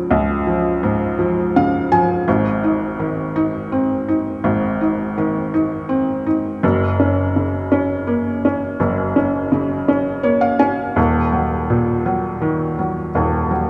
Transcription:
Already playing: G#2 C#3 F3
0.11 C#2
0.47 F3
0.83 G#2
1.19 F3
1.56 C#3 F5
1.92 F3 G#5
2.28 G#1 G#2
2.64 D#4
2.99 D#3
3.36 D#4
3.72 C4
4.08 D#4
4.44 G#1 G#2
4.81 D#4
5.18 D#3
5.54 D#4
5.89 C4
6.26 D#4
6.63 F#1 F#2
7.00 C#4
7.36 C#3
7.72 C#4
8.07 A#3
8.45 C#4
8.80 F#1 F#2
9.16 C#4
9.52 C#3
9.88 C#4
10.23 A#3 C#5
10.41 F5
10.59 C#4 G#5
10.96 D#1 D#2
11.32 F#3
11.70 A#2
12.06 F#3
12.41 D#3
12.79 F#3
13.15 D#1 D#2
13.51 F#3

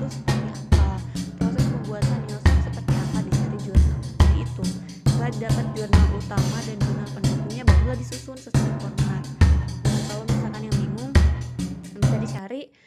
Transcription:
0.11 closed hi-hat
0.28 cross-stick, closed hi-hat, low conga
0.54 closed hi-hat
0.72 kick, cross-stick, closed hi-hat, high conga
0.98 closed hi-hat
1.15 closed hi-hat, high conga
1.41 closed hi-hat, high conga
1.58 closed hi-hat, low conga
1.84 closed hi-hat
2.02 closed hi-hat, low conga
2.28 closed hi-hat
2.46 kick, cross-stick, closed hi-hat, high conga
2.73 closed hi-hat
2.88 open hi-hat, low conga
3.13 closed hi-hat, high conga
3.32 closed hi-hat, low conga
3.59 closed hi-hat
3.75 kick, closed hi-hat, low conga
4.03 closed hi-hat
4.20 kick, cross-stick, closed hi-hat
4.46 closed hi-hat
4.62 closed hi-hat, high conga
4.89 closed hi-hat
5.06 closed hi-hat, low conga
5.32 closed hi-hat
5.49 closed hi-hat, low conga
5.76 closed hi-hat
5.93 kick, cross-stick, closed hi-hat, high conga
6.20 closed hi-hat
6.37 open hi-hat, low conga
6.62 closed hi-hat
6.80 closed hi-hat, low conga
7.06 closed hi-hat
7.24 closed hi-hat, low conga
7.50 closed hi-hat
7.67 kick, cross-stick, closed hi-hat
7.93 closed hi-hat
8.12 closed hi-hat
8.37 closed hi-hat
8.54 closed hi-hat, low conga
8.80 closed hi-hat
8.98 closed hi-hat, low conga
9.24 closed hi-hat
9.41 kick, cross-stick, closed hi-hat, high conga
9.68 closed hi-hat
9.85 open hi-hat, low conga
10.09 closed hi-hat
10.28 closed hi-hat, low conga
10.54 closed hi-hat
10.72 closed hi-hat, low conga
10.98 closed hi-hat
11.15 kick, cross-stick, closed hi-hat
11.41 closed hi-hat
11.59 closed hi-hat, high conga
11.84 closed hi-hat
12.02 closed hi-hat, low conga
12.28 closed hi-hat

